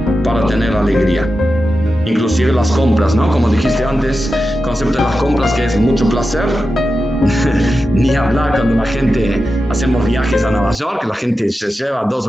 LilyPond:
<<
  \new Staff \with { instrumentName = "Grand piano" } { \time 4/4 \key bes \minor \tempo 4 = 67 ees''4 c''8 c''4 r4. | ees''8. ees''8. g''8 f''4. ees''8~ | ees''4 des''8 des''4 r4 c''8 | }
  \new Staff \with { instrumentName = "Grand piano" } { \clef bass \time 4/4 \key bes \minor <ges bes c'>8 r2. r8 | r4. <f g des'>2~ <f g des'>8 | <des aes des'>1 | }
  \new Staff \with { instrumentName = "Ambient pad" } { \time 4/4 \key bes \minor << { bes'2 aes'2 | <des' f'>1 | <aes' bes'>1 | } \\ { <aes ees' c''>1 | <ees bes g'>1 | <bes des'>1 | } >> }
  \new Staff \with { instrumentName = "Steel-string acoustic guitar" } { \time 4/4 \key bes \minor aes,8 c'8 aes8 c'8 aes8 c'8 aes'8 c'8 | ees8 des'8 bes8 des'8 bes8 des'8 g'8 des'8 | bes,8 des'8 aes8 des'8 aes8 des'8 f'8 des'8 | }
  \new Staff \with { instrumentName = "Sub bass" } { \clef bass \time 4/4 \key bes \minor aes,,8. aes,,8. ees,8. r16 ees,4. | ees,,8. ees,,8. bes,,4 ees,,4. | bes,,8. bes,,8. f,,4 bes,,4. | }
>>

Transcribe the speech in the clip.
para tener alegría inclusive las compras, ¿no? Como dijiste antes, concepto de las compras que es mucho placer, ni hablar cuando la gente hacemos viajes a Nueva York, la gente se lleva dos